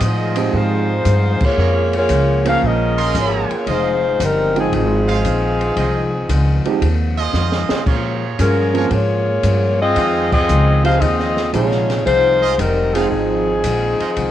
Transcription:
Already playing: F4 C5 D#5
0.00 F2 A2 D#3 F3 G#3 C4 D#4 G#4, kick, hi-hat pedal, ride
0.35 F3 G#3 C4 D#4 G4, ride
0.53 F2 G#2 D#3 G#3 C4 D#4 F4 C5, kick
1.05 F2 G2 D#3 G#3 C4, kick, hi-hat pedal, ride
1.41 A#3 F4 G#4 C#5, muted upright bass stroke, kick, crash
1.57 F2 A#2 F3 G#3 C#4 F4 G#4 A#4 C#5
1.93 A#3 F4 C#5, ride
1.97 G#4
2.09 C#2 A#2 F3 G#3 C#4, kick, hi-hat pedal, ride
2.45 F3 A#3 C#4 G#4 A#4 C5 F5, ride
2.62 A#1 A#2 F3 G#3 C#4 G#4 A#4 D#5, kick
2.98 F4 G#4 A#4 C6, ride
3.15 G#1 A#2 F3 G#3 A#3 C#4 F4 G#4 C#5, kick, hi-hat pedal, ride
3.50 muted upright bass stroke, ride
3.66 F1 F2 D#3 G#3 C4 D#4 F4 G#4 C5 D#5, kick, ride
4.19 G1 F2 D#3 G3 G#3 C4 D#4 A#4, kick, hi-hat pedal, ride
4.56 F3 G#3 C4 D#4 G#4 G5, ride
4.72 G#1 F2 D#3 F3 G#3 C4 D#4 G#4, kick, ride
5.08 F4 G#4 C5 F5, ride
5.24 A#1 F2 D#3 G#3 C4, kick, hi-hat pedal, ride
5.61 ride
5.76 C2 F2 D#3 G#3 C4 F4 G#4 C5 D#5, kick, ride
6.29 C#2 F2 D#3 G#3 C4, kick, hi-hat pedal, ride
6.65 F3 G#3 C4 D#4 G4, muted upright bass stroke, ride
6.81 D#2 F2 D#3 G#3 C4, kick, ride
7.17 F4 G#4 C5 D#5
7.33 F2 D#3 G#3 C4, snare, hi-hat pedal
7.52 snare
7.69 muted upright bass stroke, snare
7.85 A#2 F3 G#3 C#4 F4 G#4 A#4 C#5, kick, crash
8.39 G2 A#2 F3 G#3 C#4 F4 G#4 A#4, kick, hi-hat pedal, ride
8.74 F3 A#3 C4 C#4 F4 G#4 A#4 C#5, ride
8.90 G#2 A#2 F3 G#3 A#3 C#4 F4 G#4 C#5, kick, ride
9.43 G2 A#2 F3 G#3 C#4, kick, hi-hat pedal, ride
9.81 C4 F4 G#4 D#5
9.96 F2 D#3 G#3 C4 F4 G#4 C5 D#5, kick, ride
10.32 C4 F4 G#4 D#5, kick, crash
10.48 C#2 F2 D#3 G#3 C4, hi-hat pedal
10.84 F3 G#3 C4 D#4 F4 G4 G#4 C5 D#5 F5, ride
10.99 D#2 F2 D#3 C4 F4 G#4 D#5, kick, ride
11.03 G#3 C4
11.20 snare
11.37 snare
11.52 A#1 F2 C3 D#3 F3 G#3 D#4 F4 G#4 C#5, kick, hi-hat pedal, ride
11.56 C4
11.71 snare
11.90 snare, ride
12.05 C2 F2 D#3 G#3 D#4 F4 C5, kick, ride
12.10 C4
12.42 F4 G#4 C5 D#5
12.58 F1 F2 D#3 G3 G#3 C4 D#4 A#4, kick, hi-hat pedal, ride
12.94 F3 G#3 C4 D#4 F4 G#4 C5 F5 G5, ride
13.09 G#1 F2 D#3 F3 C4 D#4 G#4, kick
13.13 G#3 C4
13.64 A#1 F2 D#3 G#3 C4, kick, hi-hat pedal, ride
14.00 F4 G#4 C5 D#5, muted upright bass stroke, ride
14.16 C2 F2 D#3 G#3 C4, kick, ride

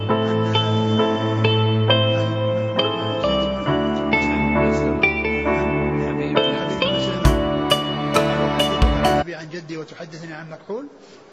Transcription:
Already playing: E3 D4 E4 F#4 G#4 A4 B4
0.08 A2 C4 E4 A4
0.55 A4
0.98 C4 E4 A4
1.45 A4
1.88 C4 E4 C5
2.76 C4 E4 G#4 C5
2.84 A4
3.22 C2 D5
3.66 D2 D3 D4 E4 F#4
4.13 A4
4.55 D4 E4 F#4
5.01 D2 G4
5.25 A4
5.45 D4 E4 F#4
6.35 D4 E4 A4 C5
6.80 C2 D5
7.24 D2 D3 A3 D4 E4 F#4, kick, closed hi-hat
7.70 D5, closed hi-hat
8.14 D4 E4 A4, cross-stick, closed hi-hat
8.59 D5, closed hi-hat
8.82 kick
9.03 D4 E4 F#4 F#5, closed hi-hat

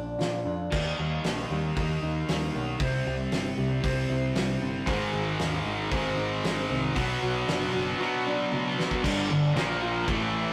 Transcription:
Already playing: A#1 A#2 D4
0.19 A#1 F4, snare, open hi-hat
0.45 F2 D4
0.70 D#2 D#3 A#3 D#4, kick, crash
0.99 D#2 G3
1.24 A#1 D#4, snare, open hi-hat
1.50 D#2 G3
1.77 D#2 D#3 A#3 D#4, kick, open hi-hat
2.03 D#2 D#4
2.28 D#2 G3, snare, open hi-hat
2.54 B1 A#3
2.79 C2 C3 G3 C4, kick, open hi-hat
3.06 C2 G3
3.32 G1 E4, snare, open hi-hat
3.58 C2 G3
3.81 C2 C3 G3 C4, kick, open hi-hat
3.86 C4
4.09 C2 E4
4.35 C2 G3, snare, open hi-hat
4.61 G1 C4
4.86 G#1 G#2 D#3 G#3, kick, open hi-hat
5.13 G#1 G#3
5.39 D#2 D#4, snare, open hi-hat
5.65 G#1 G#3
5.90 G#1 G#2 D#3 G#3 C4, kick, open hi-hat
6.17 G#1 D#4
6.43 G#1 G#3, snare, open hi-hat
6.69 C2 C4
6.94 B1 B2 F#3 B3, kick, open hi-hat
7.22 B1 F#3
7.48 F#1 D4, snare, open hi-hat
7.73 F#1 F#3
7.98 B2 F#3 B3
8.02 B3
8.26 D4
8.52 F#3, high tom
8.77 B3, snare
8.91 kick
9.03 G1 G2 D3 G3, kick, crash
9.30 G1 G2 D3
9.55 A#1 A#2 F3 A#3, snare, crash
9.82 F4
10.08 A1 A2 E3 A3, kick, crash
10.33 E3

